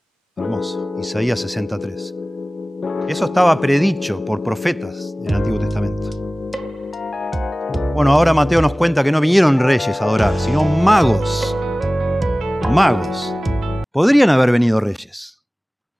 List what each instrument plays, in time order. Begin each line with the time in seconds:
0.37 tine electric piano F#3 C#4 E4
0.41 tine electric piano G#4 A4 B4
2.82 tine electric piano F#3 C#4 E4
2.87 tine electric piano G#4 A4 C#5
5.27 fingered electric bass G#1, tine electric piano G#3 D#4 F#4, kick, closed hi-hat
5.32 tine electric piano A#4 C5
5.71 closed hi-hat
6.12 closed hi-hat
6.53 cross-stick, closed hi-hat
6.93 tine electric piano F5 A#5, closed hi-hat
7.13 tine electric piano D#5 G#5
7.32 fingered electric bass C2, tine electric piano C5 F#5, kick, closed hi-hat
7.52 tine electric piano A#4 D#5
7.69 tine electric piano C#3 C#4 F4
7.74 fingered electric bass C#2, tine electric piano A4 B4 D5, kick, closed hi-hat
8.15 closed hi-hat
8.57 kick, closed hi-hat
9.58 tine electric piano D5 A5
9.79 tine electric piano B4 F5
9.99 tine electric piano A4 D5
10.16 fingered electric bass F#1, tine electric piano F#3 E4 G#5, clean electric guitar F#3, kick, closed hi-hat, crash
10.21 tine electric piano A4 B4
10.40 clean electric guitar B3
10.60 clean electric guitar E4, flugelhorn E5, closed hi-hat
10.80 clean electric guitar B3
11.01 fingered electric bass G#1, clean electric guitar E4, flugelhorn C#5, closed hi-hat
11.20 clean electric guitar A4, flugelhorn B4
11.41 clean electric guitar F#3, cross-stick, closed hi-hat
11.62 clean electric guitar B3
11.80 fingered electric bass F#1, clean electric guitar E4, flugelhorn C#5, closed hi-hat
12.00 clean electric guitar B3
12.21 fingered electric bass E1, clean electric guitar E4, flugelhorn B4, kick, closed hi-hat
12.41 clean electric guitar A4, flugelhorn A4
12.60 fingered electric bass F#1, tine electric piano F#3 E4 G#5, clean electric guitar F#3, flugelhorn F#4, kick, closed hi-hat
12.65 tine electric piano A4 C#5
12.81 clean electric guitar B3
13.02 clean electric guitar E4, closed hi-hat
13.22 clean electric guitar B3
13.43 fingered electric bass G#1, clean electric guitar E4, kick, closed hi-hat
13.62 clean electric guitar A4